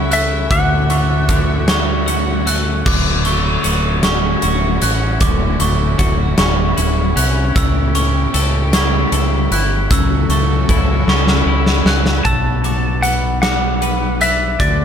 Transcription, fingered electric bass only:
Already playing: C#2
0.51 D2
2.86 D1
3.65 D1
4.43 D1
4.82 A1
5.21 D1
5.60 D1
5.99 D1
6.38 D1
6.78 D1
7.17 C2
7.56 C#2
8.34 C#2
9.12 C#2
9.51 G1
9.91 C#2
10.29 C#2
10.69 C#2
11.07 C#2
11.46 C#2
11.85 C#2
12.25 B1
14.60 D2

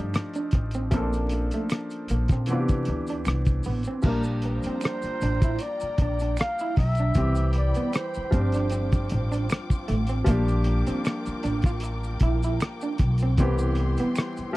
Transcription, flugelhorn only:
4.06 A#4
4.45 C5
5.61 D5
6.02 D5
6.40 F5
6.78 E5
7.58 D5
7.95 C5

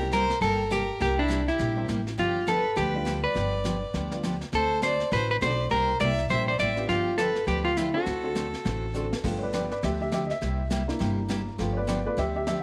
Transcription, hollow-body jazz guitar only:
Already playing: G4
0.13 A#4
0.42 A4
0.72 G4
1.02 G4
1.19 D4
1.48 E4
2.19 F4
2.48 A4
2.77 G4
3.24 B4
4.55 A4
4.83 C5
5.13 B4
5.31 B4
5.42 C5
5.71 A#4
6.01 D5
6.30 C5
6.48 C5
6.60 D5
6.89 F4
7.18 A4
7.48 G4
7.65 F4
7.77 E4
7.94 F#4

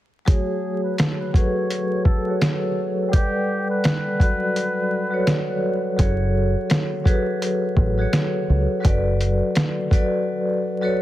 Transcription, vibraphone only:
0.25 F#3 A3 F#4 G#4 C#5
1.33 F#3 F#4 G#4 A4 B4
2.27 F#3 F#4 G#4 A4 C#5
3.09 G3 A4 B4 D5 F#5
4.19 F#3 F#4 A4 B4 D5
5.10 F#3 F#4 A4 B4 C#5
5.97 F#3 F#4 G#4 A4 C#5
7.04 F#3 F#4 G#4 A4 B4
7.98 F#3 F#4 G#4 A4 C#5
8.80 F#3 F#4 A4 B4 D5
9.90 F#3 F#4 A4 B4 D5
10.81 F#3 F#4 A4 B4 C#5

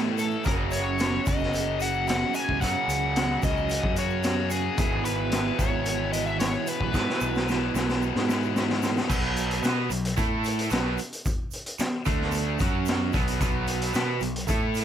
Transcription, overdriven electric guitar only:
Already playing: A2 E3 A3
0.44 F#2 C#3 F#3
2.60 F#2 C#3 F#3
4.77 E2 B2 E3
6.93 E2 B2 E3
9.09 B2 F#3 B3
9.63 B3 F#4 B4
9.91 B2 F#3
10.17 A3 E4 A4
10.71 B2 F#3 B3
11.80 muted overdriven electric guitar stroke
12.06 D3 A3 D4
12.60 F#3 C#4 F#4
13.13 B2 F#3 B3
13.40 B2 F#3 B3
13.94 B3 F#4 B4
14.21 B2 F#3
14.47 A3 E4 A4

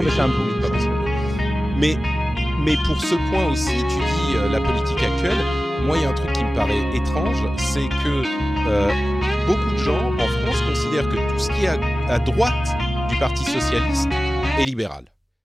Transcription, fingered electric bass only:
0.08 C#2
0.57 C#2
0.74 C#2
1.06 C#2
1.39 C#2
1.71 C#2
2.04 C#2
2.37 C2
2.69 C#2
3.18 C#2
3.34 C#2
3.67 C#2
4.00 C#2
4.32 C#2
4.64 C#2
4.97 C2
5.30 C#2
5.78 C#2
5.95 C#2
6.28 C#2
6.60 C#2
6.93 C#2
7.26 C#2
7.58 C2
7.91 C#2
8.40 C#2
8.56 C#2
8.89 C#2
9.21 C#2
9.54 C#2
9.87 C#2
10.19 C2
10.52 C#2
11.01 C#2
11.17 C#2
11.49 C#2
11.82 C#2
12.15 C#2
12.47 C#2
12.80 C2
13.12 C#2
13.61 C#2
13.78 C#2
14.10 C#2
14.43 C#2

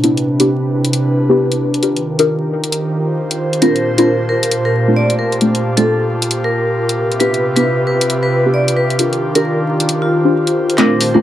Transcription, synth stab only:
0.04 B3 D4 E4 G4
0.40 B3 D4 E4 G4
1.29 B3 D4 E4 G4
1.83 D4 F4 G4 A#4
2.19 D4 F4 G4 A#4
3.62 A3 C4 D4 F4
3.98 A3 C4 D4 F4
4.88 A3 C4 D4 F4
5.41 A3 C4 D4 F4
5.77 A3 C4 D4 F4
7.20 B3 D4 E4 G4
7.56 B3 D4 E4 G4
8.46 B3 D4 E4 G4
8.99 D4 F4 G4 A#4
9.35 D4 F4 G4 A#4
10.25 D4 F4 G4 C5
10.78 A3 C4 D4 F4
11.14 A3 C4 D4 F4

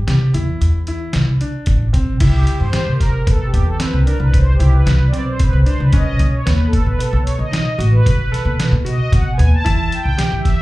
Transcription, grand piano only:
0.07 G4
0.34 E4
0.88 E4
1.41 D4
1.93 C4
2.21 E4
2.73 G4
3.27 B3
3.80 C4
4.06 D4
4.60 E4
5.13 C4
5.66 D4
5.93 C#4
6.46 B3
6.99 B3
7.51 D#4
7.78 F#4
8.32 A4
8.85 F#4
9.38 B3
9.64 E4
10.18 G4

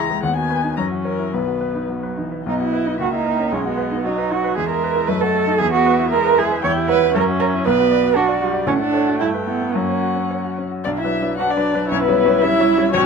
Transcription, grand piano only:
Already playing: C#2 E4 G#4
0.11 G#3
0.23 D#2
0.36 F#4
0.50 B4
0.64 D#4
0.77 F#2
0.91 F#4
1.05 C#5
1.19 E4
1.34 B1
1.47 F#4
1.61 B4
1.75 D#4
1.89 F#4
2.03 B4
2.17 D#4
2.32 B4
2.46 B1
2.60 F#4
2.73 B4
2.86 D#4
2.99 C#2
3.13 E4
3.26 A#4
3.39 C#4
3.52 B1
3.65 F#4
3.77 B4
3.91 D#4
4.04 F#4
4.18 B4
4.30 D#4
4.44 B4
4.57 E2
4.71 G#4
4.84 B4
4.96 E4
5.08 F#2
5.22 F#4
5.35 A4
5.47 D#4
5.61 E2
5.73 G#4
5.86 B4
5.99 E4
6.12 G#4
6.25 B4
6.39 E4
6.51 B4
6.64 E2
6.76 G4
6.89 C#5
7.03 E4
7.15 F#2
7.28 F#4
7.40 C#5
7.54 E4
7.67 B1
7.79 F#4
7.91 D5
8.04 F#4
8.16 D4
8.29 D5
8.42 F#4
8.54 D5
8.67 A2
8.80 A4
8.94 C#5
9.07 F#4
9.20 G2
9.34 B4
9.48 E4
9.62 B3
9.75 F#2
9.89 C#5
10.02 F#4
10.16 C#4
10.31 C#5
10.44 F#4
10.58 C#4
10.71 F#4
10.86 B1
11.04 F#3 D4 B4
11.22 F#3 D4 B4
11.39 F#3 D4 B4
11.57 F#3 D4 B4
11.74 F#3 D4 B4
11.91 B1
12.08 G3 C#4 C#5
12.25 G3 C#4 C#5
12.43 G3 C#4 C#5
12.60 G3 C#4 C#5
12.78 G3 C#4 C#5
12.94 A#1

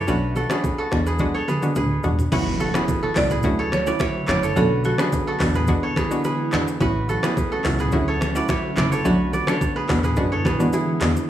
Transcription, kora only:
Already playing: A4 C#5 E5
0.08 F#4 B4
0.36 F#4 A4
0.50 G#4 B4
0.78 F#4 A4
1.06 G#4 B4
1.34 A4 C#5
1.48 G#4 B4
1.76 G#4 B4
2.32 F#4 B4
2.60 F#4 A4
2.75 G#4 B4
3.03 F#4 A4
3.31 G#4 B4
3.59 A4 C#5
3.87 B4 D5
4.00 C#5 E5
4.28 B4 D5
4.43 A4 C#5
4.57 F#4 B4
4.85 F#4 A4
4.99 G#4 B4
5.27 F#4 A4
5.55 G#4 B4
5.83 A4 C#5
5.97 G#4 B4
6.25 G#4 B4
6.81 F#4 B4
7.09 F#4 A4
7.23 G#4 B4
7.52 F#4 A4
7.80 G#4 B4
8.08 A4 C#5
8.36 B4 D5
8.49 C#5 E5
8.77 B4 D5
8.92 A4 C#5
9.05 F#4 B4
9.33 B4 D5
9.48 A4 C#5
9.76 G#4 B4
10.04 G#4 B4
10.32 A4 C#5
10.45 G#4 B4
10.73 E4 G#4

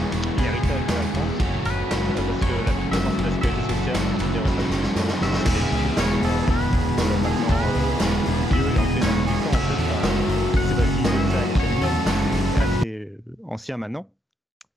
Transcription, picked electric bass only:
0.13 E1
0.38 E1
0.64 E1
0.89 E2
1.14 E1
1.40 F#1
1.65 F#1
1.92 F#1
2.17 F#1
2.42 F#1
2.67 F#1
2.91 F#1
3.18 F#1
3.44 F#1
3.69 F#1
3.94 F#1
4.20 F#1
4.45 F#1
4.70 F#1
4.96 F#2
5.21 F#1
5.46 E1
5.72 C#2
5.97 E1
6.22 E1
6.48 E1
6.73 E1
6.98 E1
7.49 E1
7.76 C#2
8.01 E1
8.27 E1
8.51 E1
8.76 E1
9.03 E1
9.53 F#1
9.78 E2
10.03 F#1
10.28 F#1
10.54 F#1
10.79 F#1
11.04 F#1
11.56 F#1
11.81 E2
12.06 F#1
12.32 F#1
12.57 F#1

